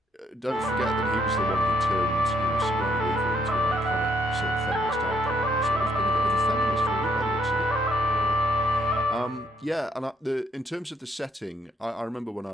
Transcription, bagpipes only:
0.50 0.64 A4 medium
0.64 0.68 D5 medium
0.68 0.81 B4 medium
0.81 0.85 D5 medium
0.85 1.03 A4 medium
1.03 1.19 B4 medium
1.19 1.37 C5 medium
1.37 1.50 D5 medium
1.50 1.54 E5 medium
1.54 2.62 D5 medium
2.62 2.81 A4 medium
2.81 3.00 B4 medium
3.00 3.16 A4 medium
3.16 3.34 B4 medium
3.34 3.48 C5 medium
3.48 3.72 D5 medium
3.48 3.52 E5 medium
3.72 3.78 F#5 medium
3.78 3.86 E5 medium
3.86 4.72 F#5 medium
4.72 4.89 A4 medium
4.72 4.75 G#5 medium
4.89 5.11 B4 medium
4.89 4.92 D5 medium
5.11 5.26 A4 medium
5.26 5.43 B4 medium
5.26 5.30 D5 medium
5.43 5.63 C5 medium
5.43 5.47 D5 medium
5.63 5.76 D5 medium
5.76 5.80 E5 medium
5.80 5.86 D5 medium
5.86 5.96 E5 medium
5.96 6.87 D5 medium
6.87 7.04 A4 medium
7.04 7.22 B4 medium
7.22 7.39 A4 medium
7.39 7.71 B4 medium
7.71 7.75 D5 medium
7.75 7.87 C5 medium
7.87 7.91 E5 medium
7.91 8.92 D5 medium
8.92 8.97 E5 medium
8.97 9.13 D5 medium

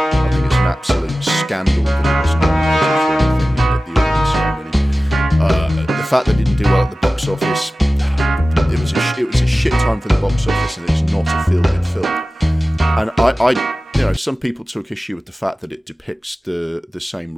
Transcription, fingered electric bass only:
0.13 0.48 B1 medium
0.51 0.69 B1 medium
1.67 2.20 C#2 loud
2.25 2.77 D#2 medium
3.20 3.55 B1 loud
3.59 3.76 A#1 medium
3.96 4.50 G#1 medium
4.74 5.27 C#2 loud
5.32 5.84 D#2 medium
6.27 6.62 B1 loud
6.65 6.83 B1 medium
7.81 8.34 C#2 loud
8.39 8.92 D#2 medium
9.34 9.69 B1 loud
9.73 9.90 A#1 medium
10.11 10.65 G#1 loud
10.89 11.42 D#2 loud
11.47 11.99 F2 medium
12.42 12.77 D#2 loud
12.80 12.98 D#2 medium
13.95 14.17 G#1 loud

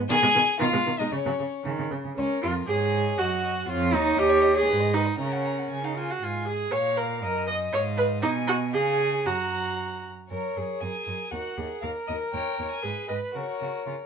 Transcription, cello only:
0.09 0.14 B2 loud
0.23 0.28 B2 medium
0.36 0.41 B2 medium
0.61 0.66 B2 medium
0.74 0.79 B2 medium
0.87 0.92 B2 medium
1.00 1.05 B2 medium
1.12 1.17 C#3 medium
1.26 1.31 C#3 soft
1.40 1.45 C#3 soft
1.66 1.71 C#3 medium
1.79 1.84 C#3 medium
1.92 1.97 C#3 medium
2.05 2.10 C#3 medium
2.18 2.26 C#2 medium
2.43 2.67 F2 medium
2.67 3.17 G#2 medium
3.19 3.67 F#2 medium
3.68 3.95 F2 medium
3.94 4.18 D#2 medium
4.19 4.63 D#2 medium
4.69 5.14 G#2 medium
5.19 5.65 C#3 medium
5.71 6.17 C#3 medium
6.22 6.70 G#2 medium
6.73 7.25 A#2 medium
7.23 7.73 F#2 medium
7.74 8.25 G#2 medium
8.24 8.76 B2 medium
8.74 9.27 C#3 medium
9.26 10.11 F#2 medium
10.31 10.39 F#2 medium
10.57 10.65 F#2 soft
10.82 10.90 F#2 medium
11.07 11.15 F#2 medium
11.33 11.41 D#2 medium
11.58 11.66 D#2 medium
11.83 11.91 D#2 medium
12.10 12.18 D#2 medium
12.34 12.42 D#2 medium
12.59 12.67 D#2 medium
12.84 12.92 G#2 medium
13.10 13.18 G#2 medium
13.36 13.44 C#3 medium
13.61 13.69 C#3 soft
13.87 13.95 C#3 soft

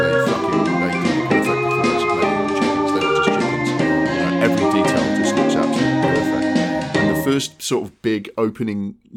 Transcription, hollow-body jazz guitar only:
0.52 0.64 D#3 medium
0.52 0.64 G#3 medium
0.52 0.64 C4 medium
1.30 1.42 D#3 medium
1.30 1.42 G#3 medium
1.30 1.43 C4 medium
2.22 2.46 G#3 medium
2.22 2.46 D4 medium
2.22 2.46 G4 medium
3.27 3.39 G#3 medium
3.27 3.39 D4 medium
3.27 3.39 G4 medium
3.79 4.03 D#3 medium
3.79 4.03 C#4 medium
3.79 4.04 G4 medium
3.79 4.04 C5 medium
4.84 4.96 D#3 medium
4.84 4.96 C#4 medium
4.84 4.97 G4 medium
4.84 4.97 C5 medium
5.37 5.61 D#3 medium
5.37 5.61 C#4 medium
5.37 5.61 G4 medium
5.37 5.61 C5 medium
6.03 6.15 D#3 medium
6.03 6.15 C#4 medium
6.03 6.15 G4 medium
6.03 6.15 C5 medium
6.94 7.18 D#3 medium
6.94 7.18 C#4 medium
6.94 7.19 G4 medium
6.94 7.19 C5 medium

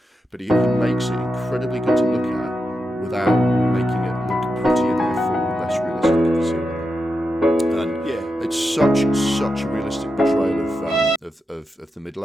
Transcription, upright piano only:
0.50 3.22 B1 soft
0.50 3.22 B2 soft
0.50 1.80 B3 medium
0.50 1.80 D#4 medium
0.50 1.80 F#4 medium
0.50 1.80 D#5 medium
1.87 3.18 B3 medium
1.87 3.18 D#4 medium
1.87 3.18 F#4 medium
1.87 3.18 D#5 medium
3.26 5.99 B1 medium
3.26 5.99 B2 medium
3.26 4.56 B3 medium
3.26 4.57 D#4 medium
3.26 4.57 F#4 medium
3.26 4.57 F#5 medium
4.30 4.62 B5 medium
4.64 5.95 B3 medium
4.64 5.95 D#4 medium
4.64 5.95 F#4 medium
4.64 5.67 D#5 medium
4.64 4.97 A#5 medium
5.00 5.16 G#5 soft
5.17 5.33 F#5 medium
5.34 5.66 F#5 medium
5.69 6.01 D#5 medium
6.03 8.76 E2 medium
6.03 8.76 E3 medium
6.03 7.33 B3 medium
6.03 7.34 E4 medium
6.03 7.34 G#4 medium
6.03 7.34 C#5 medium
7.42 8.72 B3 medium
7.42 8.72 E4 medium
7.42 8.72 G#4 medium
7.42 8.72 C#5 medium
8.80 11.16 C#2 medium
8.80 11.16 C#3 soft
8.80 10.11 C#4 medium
8.80 10.11 E4 medium
8.80 10.11 G#4 medium
8.80 10.11 D#5 medium
10.18 11.16 C#4 medium
10.18 11.16 E4 medium
10.18 11.16 G#4 medium
10.18 11.16 E5 medium

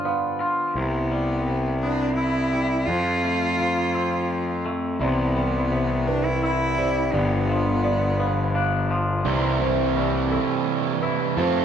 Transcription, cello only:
0.77 1.79 B3 medium
1.81 2.15 D4 medium
2.15 2.88 E4 medium
2.86 4.64 F4 medium
5.02 6.09 B3 medium
6.07 6.26 D4 medium
6.25 6.42 E4 medium
6.44 7.15 E4 medium
7.14 8.91 B3 medium

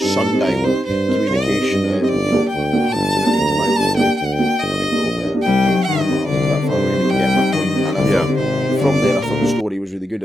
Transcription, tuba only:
0.04 0.29 G2 medium
0.46 0.71 C2 loud
0.88 1.13 G2 medium
1.30 1.54 C2 loud
1.71 1.96 G2 medium
2.12 2.37 G1 medium
2.54 2.79 D2 medium
2.95 3.21 G1 loud
3.37 3.62 D2 medium
3.79 4.04 G1 loud
4.21 4.46 D2 medium
4.62 4.87 G1 medium
5.04 5.29 A#1 medium
5.47 5.72 C2 loud
5.88 6.13 G2 medium
6.30 6.55 C2 loud
6.72 6.97 G2 medium
7.13 7.38 C2 medium
7.55 7.80 G2 medium
7.97 8.22 C2 loud
8.39 8.64 G#1 medium
8.81 9.06 G1 loud
9.22 9.48 D2 medium

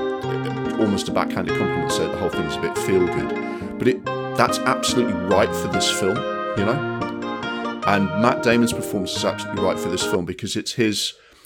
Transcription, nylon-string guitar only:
0.00 0.14 C4 soft
0.00 0.14 D#4 soft
0.00 0.14 G4 medium
0.23 0.63 C3 medium
0.65 0.98 A#3 soft
0.65 0.99 C4 soft
0.65 0.99 D#4 soft
1.08 1.41 A#3 soft
1.08 1.41 C4 soft
1.08 1.42 D#4 medium
1.49 1.90 C3 medium
1.90 2.24 G#3 soft
1.90 2.24 D#4 soft
1.90 2.25 F4 medium
2.33 2.67 G#3 medium
2.33 2.67 D#4 soft
2.33 2.67 F4 medium
2.76 3.17 A#2 soft
3.18 3.52 G#3 soft
3.18 3.52 A#3 soft
3.18 3.52 D4 medium
3.61 3.95 G#3 soft
3.61 3.96 A#3 soft
3.61 3.95 D4 soft
4.04 4.45 C3 soft
4.47 4.81 A#3 soft
4.47 4.81 C4 soft
4.47 4.81 D#4 soft
4.88 5.22 A#3 soft
4.88 5.23 C4 soft
4.88 5.23 D#4 soft
5.32 5.73 F2 medium
5.75 6.08 G#3 soft
5.75 6.08 D#4 soft
5.75 6.08 F4 soft
6.16 6.49 G#3 soft
6.16 6.50 D#4 soft
6.16 6.50 F4 soft
6.58 6.99 A#2 medium
7.00 7.34 A#3 medium
7.00 7.34 D4 soft
7.00 7.35 F4 soft
7.43 7.77 A#3 soft
7.43 7.77 D4 soft
7.43 7.77 F4 medium
7.85 8.27 D#3 soft
8.29 8.63 D#4 soft
8.29 8.63 F4 soft
8.29 8.51 G4 soft
8.52 8.70 A#4 medium
8.71 9.06 D#4 soft
8.71 9.06 F4 soft
8.71 9.07 G4 soft
8.71 8.93 D5 medium
8.95 9.14 D#5 medium
9.15 9.57 G#2 medium
9.58 9.92 A#3 soft
9.58 9.92 D#4 soft
9.58 9.92 G#4 soft
10.01 10.15 A#3 soft
10.01 10.15 D#4 soft
10.01 10.15 G#4 soft

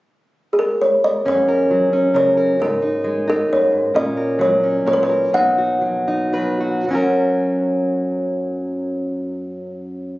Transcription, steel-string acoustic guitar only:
1.25 2.59 F#2 medium
1.25 1.92 C#4 soft
1.48 2.14 A#4 soft
1.71 2.60 F#3 soft
1.93 2.57 C#4 soft
2.14 2.59 C#3 medium
2.14 2.37 A#4 medium
2.37 2.62 A#4 soft
2.59 3.49 G#2 medium
2.59 2.81 D#4 soft
2.82 3.26 D#4 soft
3.04 3.91 G#3 soft
3.28 3.92 D#4 soft
3.49 3.72 F#2 soft
3.72 3.94 G#2 soft
3.94 4.85 A#2 medium
3.94 4.62 C#4 soft
4.17 4.85 A#4 soft
4.39 5.80 F#3 medium
4.64 5.30 C#4 soft
4.86 5.30 A#2 medium
4.86 5.08 A#4 medium
5.10 5.30 A#4 medium
5.33 6.84 B2 medium
5.33 6.07 D#4 soft
5.58 6.59 F#4 soft
5.81 6.32 F#3 soft
6.08 6.84 D#4 soft
6.33 6.84 F#3 medium
6.33 6.84 B4 medium
6.60 6.84 F#4 soft
6.86 10.20 F#2 medium
6.86 10.20 F#3 soft
6.91 10.20 C#4 soft
6.91 10.20 F#4 soft
6.95 10.20 A#4 soft

